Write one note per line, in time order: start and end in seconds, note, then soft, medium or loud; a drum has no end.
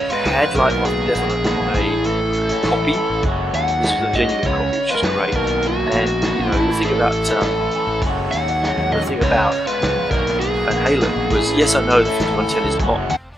0.00 0.54 B4 medium
0.00 0.54 F5 medium
0.00 0.54 C#6 medium
0.10 0.25 G#3 medium
0.10 0.26 B3 medium
0.10 0.27 F4 medium
0.10 0.56 B4 medium
0.10 closed hi-hat medium
0.24 0.38 C#2 loud
0.24 0.53 C#3 medium
0.24 0.53 F3 medium
0.24 0.42 G#3 medium
0.24 0.41 B3 medium
0.24 0.39 F4 medium
0.24 snare loud
0.24 closed hi-hat medium
0.40 0.55 G#3 medium
0.40 0.54 B3 medium
0.40 0.53 F4 medium
0.54 1.06 B1 medium
0.54 1.42 B2 medium
0.54 1.13 D#3 medium
0.54 1.14 A#3 medium
0.54 1.15 B3 medium
0.54 0.85 A#4 medium
0.54 1.73 D#5 medium
0.54 1.73 F#5 medium
0.54 1.73 A#5 medium
0.54 kick medium
0.54 closed hi-hat medium
0.59 1.16 F#4 loud
0.70 closed hi-hat medium
0.85 2.06 G#4 medium
0.85 closed hi-hat medium
1.14 1.53 A#1 medium
1.14 1.29 D#3 medium
1.14 1.29 A#3 medium
1.14 1.29 B3 medium
1.14 1.28 F#4 medium
1.14 closed hi-hat medium
1.29 muted clean electric guitar stroke medium
1.29 closed hi-hat medium
1.43 1.72 B2 medium
1.43 1.72 D#3 medium
1.43 1.73 A#3 medium
1.43 1.73 B3 medium
1.43 1.74 F#4 medium
1.43 snare loud
1.43 closed hi-hat medium
1.60 1.72 A#1 medium
1.74 2.51 A1 medium
1.74 2.04 A2 medium
1.74 2.04 E3 medium
1.74 3.22 A3 medium
1.74 1.92 A3 medium
1.74 1.91 C#4 medium
1.74 1.89 E4 medium
1.74 3.22 E5 medium
1.74 5.29 C#6 medium
1.74 kick medium
1.74 closed hi-hat medium
1.90 2.05 A3 medium
1.90 2.05 C#4 medium
1.90 2.07 E4 medium
2.04 2.49 A2 medium
2.04 2.20 E3 medium
2.04 2.20 A3 medium
2.04 2.20 C#4 medium
2.04 2.20 E4 medium
2.04 3.21 A4 medium
2.04 closed hi-hat soft
2.21 muted clean electric guitar stroke medium
2.33 closed hi-hat medium
2.49 2.65 A3 medium
2.49 2.66 C#4 medium
2.49 2.66 E4 medium
2.49 closed hi-hat medium
2.62 2.89 A1 medium
2.62 3.09 A2 medium
2.62 2.93 E3 medium
2.62 2.81 A3 medium
2.62 snare loud
2.62 closed hi-hat medium
2.67 2.80 C#4 medium
2.67 2.78 E4 medium
2.80 2.94 A3 medium
2.80 2.95 C#4 medium
2.80 2.96 E4 medium
2.93 3.22 E3 medium
2.93 3.23 A3 medium
2.93 3.23 C#4 medium
2.93 closed hi-hat medium
2.98 3.24 E4 medium
3.10 3.22 A1 medium
3.23 3.49 F#1 loud
3.23 3.53 F#3 medium
3.23 3.53 G#3 medium
3.23 4.42 G#4 medium
3.23 4.42 F#5 medium
3.23 kick loud
3.23 closed hi-hat medium
3.27 3.54 C#4 medium
3.27 3.55 F#4 loud
3.53 3.92 D#2 medium
3.53 3.84 F#3 medium
3.53 3.70 G#3 medium
3.53 3.69 C#4 medium
3.53 3.69 F#4 medium
3.53 4.16 F#5 loud
3.53 closed hi-hat medium
3.68 muted clean electric guitar stroke soft
3.68 closed hi-hat medium
3.83 4.13 F#3 medium
3.83 4.15 G#3 medium
3.83 4.15 C#4 medium
3.83 snare loud
3.83 closed hi-hat medium
3.88 4.16 F#4 loud
3.98 4.24 G#2 medium
4.13 4.42 F#3 medium
4.13 4.32 G#3 medium
4.13 4.30 C#4 medium
4.13 4.45 D#5 medium
4.13 kick medium
4.13 closed hi-hat soft
4.17 4.28 F#4 medium
4.29 4.43 C#4 medium
4.29 4.42 F#4 medium
4.29 closed hi-hat medium
4.33 4.44 G#3 medium
4.43 4.69 C#2 medium
4.43 4.89 C#3 medium
4.43 4.61 F3 medium
4.43 4.61 G#3 medium
4.43 5.33 B4 medium
4.43 4.91 C#5 loud
4.43 5.32 F5 medium
4.43 kick medium
4.43 closed hi-hat medium
4.47 4.60 B3 loud
4.47 4.60 F4 loud
4.61 muted clean electric guitar stroke medium
4.73 closed hi-hat medium
4.88 5.04 B3 medium
4.88 5.05 F4 medium
4.88 4.95 B4 medium
4.88 closed hi-hat medium
4.93 5.04 G#3 medium
4.93 5.02 A#4 medium
5.02 5.15 F#2 loud
5.02 5.32 C#3 medium
5.02 5.32 F3 medium
5.02 5.20 G#3 medium
5.02 5.19 B3 medium
5.02 5.17 F4 medium
5.02 5.32 B4 medium
5.02 snare loud
5.02 closed hi-hat medium
5.19 5.33 G#3 medium
5.19 5.32 B3 medium
5.19 5.32 F4 medium
5.32 5.84 B1 medium
5.32 6.23 B2 medium
5.32 5.92 D#3 loud
5.32 5.93 A#3 loud
5.32 5.94 B3 medium
5.32 5.65 A#4 medium
5.32 6.52 D#5 medium
5.32 6.52 F#5 medium
5.32 6.52 A#5 medium
5.32 kick loud
5.32 closed hi-hat medium
5.36 5.95 F#4 loud
5.47 closed hi-hat medium
5.62 closed hi-hat medium
5.67 6.50 F#4 medium
5.91 6.31 A#1 medium
5.91 6.09 D#3 medium
5.91 6.09 A#3 medium
5.91 6.09 B3 medium
5.91 closed hi-hat medium
5.96 6.09 F#4 medium
6.06 muted clean electric guitar stroke soft
6.06 closed hi-hat medium
6.22 6.52 B2 medium
6.22 6.52 D#3 medium
6.22 snare loud
6.22 closed hi-hat medium
6.26 6.53 A#3 loud
6.26 6.53 B3 medium
6.26 6.53 F#4 medium
6.39 6.51 A#1 medium
6.50 7.29 A1 medium
6.50 6.81 A2 medium
6.50 6.88 E4 medium
6.50 8.01 E5 medium
6.50 10.08 C#6 medium
6.50 kick medium
6.50 closed hi-hat medium
6.54 6.83 E3 medium
6.54 6.71 A3 medium
6.54 6.69 C#4 loud
6.54 6.68 E4 medium
6.54 8.01 A4 medium
6.69 6.83 A3 medium
6.69 6.85 C#4 medium
6.69 6.85 E4 medium
6.82 7.27 A2 medium
6.82 6.98 E3 medium
6.82 6.98 A3 medium
6.82 6.98 C#4 loud
6.82 6.98 E4 medium
6.82 7.99 A4 medium
6.82 closed hi-hat medium
6.99 muted clean electric guitar stroke soft
7.12 closed hi-hat medium
7.27 7.43 A3 medium
7.27 7.44 C#4 medium
7.27 7.44 E4 medium
7.27 closed hi-hat medium
7.41 7.67 A1 loud
7.41 7.87 A2 medium
7.41 7.72 E3 medium
7.41 snare loud
7.41 closed hi-hat medium
7.45 7.60 A3 medium
7.45 7.59 C#4 medium
7.45 7.58 E4 medium
7.59 7.74 A3 medium
7.59 7.75 C#4 medium
7.59 7.76 E4 medium
7.71 8.01 E3 medium
7.71 closed hi-hat medium
7.75 8.02 A3 medium
7.75 8.02 C#4 medium
7.75 8.03 E4 medium
7.87 8.00 A1 medium
8.02 8.28 F#1 medium
8.02 8.33 F#3 medium
8.02 8.34 G#3 medium
8.02 8.35 C#4 medium
8.02 9.20 G#4 medium
8.02 9.20 F#5 medium
8.02 kick loud
8.02 closed hi-hat medium
8.07 8.36 F#4 medium
8.31 8.71 D#2 medium
8.31 8.61 F#3 medium
8.31 8.49 G#3 medium
8.31 8.93 F#5 medium
8.31 closed hi-hat medium
8.36 8.48 C#4 medium
8.36 8.48 F#4 medium
8.48 muted clean electric guitar stroke medium
8.48 closed hi-hat medium
8.62 8.91 F#3 medium
8.62 8.93 G#3 medium
8.62 8.93 C#4 medium
8.62 8.94 F#4 medium
8.62 snare medium
8.77 9.02 D#2 medium
8.77 high tom medium
8.92 9.20 F#3 medium
8.92 9.07 G#3 medium
8.92 9.06 C#4 medium
8.92 9.05 F#4 medium
8.92 9.00 D#5 medium
8.92 mid tom medium
9.06 9.20 G#3 medium
9.06 9.20 C#4 medium
9.06 9.19 F#4 medium
9.06 floor tom medium
9.20 9.46 C#2 medium
9.20 9.65 C#3 medium
9.20 9.35 F3 medium
9.20 9.35 G#3 medium
9.20 9.35 B3 loud
9.20 9.35 F4 medium
9.20 10.10 B4 medium
9.20 9.64 C#5 medium
9.20 10.11 F5 medium
9.20 kick medium
9.20 closed hi-hat medium
9.20 crash medium
9.36 muted clean electric guitar stroke soft
9.36 high conga medium
9.51 closed hi-hat medium
9.66 9.82 G#3 medium
9.66 9.82 B3 medium
9.66 9.83 F4 medium
9.66 10.10 B4 medium
9.66 closed hi-hat medium
9.81 9.95 C#2 loud
9.81 10.09 C#3 medium
9.81 10.10 F3 medium
9.81 9.99 G#3 medium
9.81 9.97 B3 medium
9.81 9.95 F4 medium
9.81 snare loud
9.81 closed hi-hat medium
9.81 high conga medium
9.96 10.11 G#3 soft
9.96 10.10 B3 medium
9.96 10.09 F4 medium
9.96 high conga medium
10.10 10.62 B1 medium
10.10 10.99 B2 medium
10.10 10.69 D#3 medium
10.10 10.71 A#3 medium
10.10 10.71 B3 medium
10.10 10.72 F#4 loud
10.10 10.40 A#4 medium
10.10 11.29 D#5 medium
10.10 11.29 F#5 medium
10.10 11.28 A#5 medium
10.10 kick loud
10.10 closed hi-hat medium
10.10 low conga medium
10.27 snare soft
10.27 closed hi-hat medium
10.40 11.55 G#4 medium
10.40 closed hi-hat medium
10.70 11.09 A#1 medium
10.70 10.86 D#3 medium
10.70 10.86 A#3 medium
10.70 10.85 B3 medium
10.70 10.85 F#4 medium
10.70 closed hi-hat medium
10.70 high conga medium
10.70 low conga medium
10.86 muted clean electric guitar stroke medium
10.86 closed hi-hat medium
11.00 11.28 B2 medium
11.00 11.28 D#3 medium
11.00 11.29 A#3 medium
11.00 11.29 B3 loud
11.00 11.29 F#4 medium
11.00 snare loud
11.00 closed hi-hat medium
11.16 11.28 A#1 medium
11.27 12.06 A1 medium
11.27 11.59 A2 medium
11.27 11.60 E3 medium
11.27 12.76 A3 medium
11.27 12.77 E5 medium
11.27 13.18 C#6 medium
11.27 kick loud
11.27 closed hi-hat medium
11.27 high conga medium
11.27 low conga medium
11.32 11.46 A3 loud
11.32 11.45 C#4 medium
11.32 11.44 E4 medium
11.45 11.61 A3 medium
11.45 11.62 C#4 medium
11.45 11.62 E4 medium
11.60 12.05 A2 medium
11.60 11.76 E3 medium
11.60 11.76 A3 medium
11.60 11.76 C#4 medium
11.60 11.75 E4 loud
11.60 12.76 A4 medium
11.60 closed hi-hat medium
11.74 muted clean electric guitar stroke soft
11.74 high conga medium
11.90 closed hi-hat medium
12.05 12.21 A3 medium
12.05 12.22 C#4 medium
12.05 12.22 E4 medium
12.05 closed hi-hat medium
12.20 12.45 A1 loud
12.20 12.65 A2 medium
12.20 12.50 E3 medium
12.20 12.36 A3 medium
12.20 12.36 C#4 medium
12.20 12.34 E4 medium
12.20 snare medium
12.20 closed hi-hat medium
12.20 high conga medium
12.35 12.51 A3 medium
12.35 12.52 C#4 medium
12.35 12.52 E4 medium
12.35 high conga medium
12.49 12.78 E3 medium
12.49 12.78 A3 medium
12.49 12.79 C#4 medium
12.49 closed hi-hat medium
12.49 low conga medium
12.54 12.79 E4 medium
12.64 12.77 C#2 medium
12.79 13.04 F#1 loud
12.79 13.09 F#3 medium
12.79 13.10 G#3 medium
12.79 13.11 C#4 medium
12.79 13.18 G#4 medium
12.79 13.18 F#5 medium
12.79 kick loud
12.79 closed hi-hat medium
12.83 13.12 F#4 medium
13.09 13.18 D#2 medium
13.09 13.18 F#3 medium
13.09 13.18 G#3 medium
13.09 13.18 C#4 medium
13.09 13.18 F#4 medium
13.09 13.18 F#5 loud
13.09 closed hi-hat medium
13.09 high conga medium
13.09 low conga medium